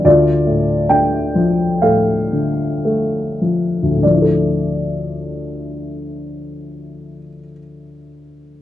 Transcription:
0.05 D2 F4 D5
0.47 A2
0.89 D3 G5
1.35 F3
1.82 A2 A4 F5
2.33 D3
2.85 A3
3.42 F3
3.83 D2
3.91 A2
3.98 D3
4.03 F3 D5
4.14 E4
4.22 A4

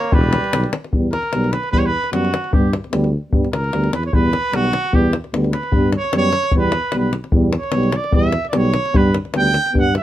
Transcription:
Already playing: A#3 C#5
0.04 davul high
0.12 E1 G3 B4, davul low
0.24 davul high
0.33 davul high
0.44 davul high
0.53 B1, davul high
0.64 davul high
0.73 davul high
0.84 davul high
0.93 E2 G3 B3, davul low
1.12 A#4, davul high
1.23 davul high
1.33 B1 G3 B3, davul high
1.44 davul high
1.52 B4, davul high
1.63 davul high
1.71 E2 G3 B3 B4, davul low
1.78 C#5
1.86 B4
2.04 davul high
2.12 F#2 G3 B3 F#4, davul high
2.25 davul high
2.34 davul high
2.44 davul high
2.53 G2 G3 B3 G4, davul low
2.73 davul high
2.84 davul high
2.92 D2 G3 B3, davul high
3.04 davul high
3.32 G2 G3 B3, davul low
3.44 davul high
3.53 C#2 A#4, davul high
3.64 davul high
3.73 D2 G3 B3, davul high
3.84 davul high
3.93 E2 B4, davul high
4.03 C#5, davul high
4.13 E2 G3 B3 B4, davul low
4.33 davul high
4.52 B1 G3 B3 F#4, davul high
4.64 davul high
4.73 davul high
4.85 davul high
4.93 E2 G3 B3 G4, davul low
5.13 davul high
5.24 davul high
5.33 D2 G3 B3, davul high
5.44 davul high
5.53 B4, davul high
5.63 davul high
5.72 G2 G3 B3, davul low
5.93 davul high
5.97 C#5
6.04 davul high
6.13 F#2 G3 B3, davul high
6.17 C#5
6.23 davul high
6.33 davul high
6.43 davul high
6.51 E2 G3 B3, davul low
6.58 B4
6.72 davul high
6.92 B1 G3 B3, davul high
6.98 B4
7.13 davul high
7.24 davul high
7.32 E2 G3 B3, davul low
7.53 davul high
7.58 C#5
7.63 davul high
7.72 B1 G3 B3, davul high
7.83 davul high
7.92 D5, davul high
8.04 davul high
8.12 E2 G3 B3 E5, davul low
8.32 davul high
8.45 davul high
8.49 D5
8.53 B1 G3 B3 C#5, davul high
8.65 davul high
8.74 davul high
8.85 davul high
8.93 G2 G3 B3 B4, davul low
9.14 davul high
9.25 davul high
9.34 D2 G3 B3, davul high
9.38 G5
9.45 davul high
9.54 davul high
9.66 davul high
9.73 G2 G3 B3, davul low
9.79 F#5
9.95 E5, davul high

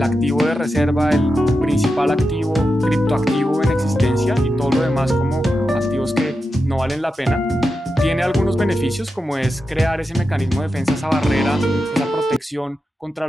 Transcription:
Already playing: G1 A3 F4
0.03 A#3, shaker
0.27 shaker
0.38 snare, closed hi-hat, shaker
0.63 shaker
0.75 F1 D4, low conga, shaker
1.00 shaker
1.10 E1 G#3 C4 D4 E4, closed hi-hat, shaker
1.35 F#4, shaker
1.47 kick, low conga, shaker
1.61 E4
1.70 G#1, high conga, shaker
1.84 F#4, snare, closed hi-hat, shaker
2.07 high conga, shaker
2.19 G#1 G#4, kick, low conga, shaker
2.42 shaker
2.55 A1 G3 C4 D#4 A4, kick, closed hi-hat, shaker
2.80 B4, high conga, shaker
2.92 shaker
3.07 A4
3.17 shaker
3.27 G4, snare, closed hi-hat, shaker
3.54 shaker
3.63 G1, kick, low conga, shaker
3.65 B4, shaker
3.90 shaker
3.96 G#1 C5
4.00 A#3 C4 F#4 A#4, kick, closed hi-hat, shaker
4.26 shaker
4.36 A#1, kick, low conga, shaker
4.37 G#4, shaker
4.61 high conga, shaker
4.72 C2 C5, snare, closed hi-hat, shaker
4.97 high conga, shaker
5.08 F1, low conga, shaker
5.10 A#4, shaker
5.32 shaker
5.44 G1 A3 A#3 F4 C5, kick, closed hi-hat, shaker
5.69 D5, high conga, shaker
5.81 shaker
6.06 shaker
6.17 snare, closed hi-hat, shaker
6.42 shaker
6.53 F1, low conga, shaker
6.78 shaker
6.90 closed hi-hat, shaker
7.14 shaker
7.26 A3 A#3 F4 F5, kick, low conga, shaker
7.50 E1, high conga, shaker
7.63 snare, closed hi-hat, shaker
7.86 high conga, shaker
7.97 F1 D5, kick, low conga, shaker
8.22 shaker
8.34 G1 A#3 F4 A4, kick, closed hi-hat, shaker
8.58 A#4, high conga, shaker
8.71 shaker
8.96 shaker
9.07 closed hi-hat, shaker
9.31 shaker
9.42 A1, low conga, shaker
9.68 shaker
9.79 kick, closed hi-hat, shaker
10.03 shaker
10.15 G1, closed hi-hat, low conga, shaker
10.39 high conga, shaker
10.51 G2, closed hi-hat, shaker
10.76 high conga, shaker
10.87 G2, snare, low conga, shaker
10.89 shaker
11.12 snare, shaker
11.22 G1 A3 D4 F4 A4, kick, closed hi-hat, crash, shaker
11.28 A#3
11.49 shaker
11.60 A#4, shaker
11.85 shaker
11.96 A4, snare, closed hi-hat, shaker
12.21 shaker
12.32 B3 C4 D4, low conga, shaker

